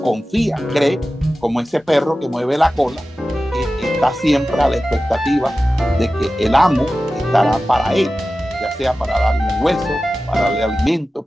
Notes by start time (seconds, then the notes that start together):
0.05 closed hi-hat
0.37 D#3, closed hi-hat
0.56 C#3 D#3 G#3 C#4 F#4 B4, closed hi-hat
0.69 B2, closed hi-hat
1.02 C#3, closed hi-hat
1.21 D#3, closed hi-hat
1.35 closed hi-hat
1.67 closed hi-hat
1.87 F#3 B3 E4 A4 C#5, closed hi-hat
2.00 closed hi-hat
2.33 closed hi-hat
2.53 closed hi-hat
2.64 D2, ride
2.75 snare
2.85 muted upright bass stroke, snare
2.97 E2, hi-hat pedal, ride
3.18 E3 A3 D4 G4 C5
3.29 C2, ride
3.34 G4
3.52 B4
3.61 G1, hi-hat pedal, ride
3.65 A4
3.81 E3 A3 D4 G4 B4 C5, muted upright bass stroke, snare, ride
3.93 A1, ride
3.99 B4
4.19 C5
4.26 B1, hi-hat pedal, ride
4.32 C#5
4.46 G3 C4 F4 B4 D5 E5, muted upright bass stroke, ride
4.59 C2, ride
4.63 E5
4.83 F5
4.91 D2, hi-hat pedal, ride
4.96 G5
5.13 A5, ride
5.24 A1 G5, ride
5.45 snare, ride
5.56 B1, hi-hat pedal, ride
5.78 F3 B3 E4 A4 D5 F5, ride
5.89 E2
5.95 E5
6.13 G4
6.21 G2, hi-hat pedal, ride
6.26 C5
6.43 E5, kick, ride
6.53 A2, snare, ride
6.58 D5
6.75 B4, kick, ride
6.87 C3 E3 A3 D4 G4 C5, hi-hat pedal, ride
6.92 A4
7.08 F#4, ride
7.20 B2, ride
7.24 G4
7.39 E3 A3 D4 G4 B4
7.52 A2, snare, hi-hat pedal, ride
7.73 D5, kick, ride
7.85 G2 G3 C4 F4 B4 E5, ride
8.06 E5
8.17 F2, hi-hat pedal, ride
8.39 kick, ride
8.50 E2 F5, ride
8.71 D5, ride
8.82 D2, hi-hat pedal, ride
8.93 C2
9.04 G1 F5, ride
9.15 C2, ride
9.40 G5
9.48 A1, hi-hat pedal, ride
9.69 E3 A3 D4 G4 C5, ride
9.81 G1, ride
9.85 A5
10.01 F5, muted upright bass stroke
10.13 B1, hi-hat pedal, ride
10.34 D3 G3 C4 F4 B4 F5, snare, ride
10.46 C2, ride
10.68 G5
10.77 D2, hi-hat pedal, ride